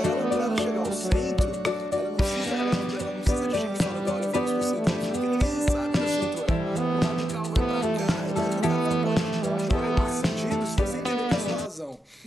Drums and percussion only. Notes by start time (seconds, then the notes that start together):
0.04 shaker
0.32 shaker
0.58 cross-stick, shaker
0.85 shaker
1.00 shaker
1.11 kick, shaker
1.38 kick, shaker
1.53 shaker
1.65 cross-stick, shaker
1.92 shaker
2.19 kick, crash
2.47 shaker
2.72 snare, shaker
2.88 snare
2.99 shaker
3.26 kick, shaker
3.54 shaker
3.80 snare, shaker
4.07 shaker
4.22 shaker
4.34 shaker
4.61 shaker
4.87 snare, shaker
5.02 snare
5.14 shaker
5.41 kick, shaker
5.68 kick, shaker
5.94 snare, shaker
6.22 shaker
6.37 shaker
6.49 kick, shaker
6.76 shaker
7.02 snare, shaker
7.17 snare
7.29 shaker
7.44 shaker
7.55 kick, shaker
7.82 shaker
8.09 snare, shaker
8.36 shaker
8.51 shaker
8.63 shaker
8.91 shaker
9.17 snare, shaker
9.32 snare
9.44 shaker
9.59 shaker
9.70 kick, shaker
9.97 kick, shaker
10.24 snare, shaker
10.51 shaker
10.66 shaker
10.78 kick, shaker
11.06 shaker
11.31 snare, shaker
11.47 snare
11.58 shaker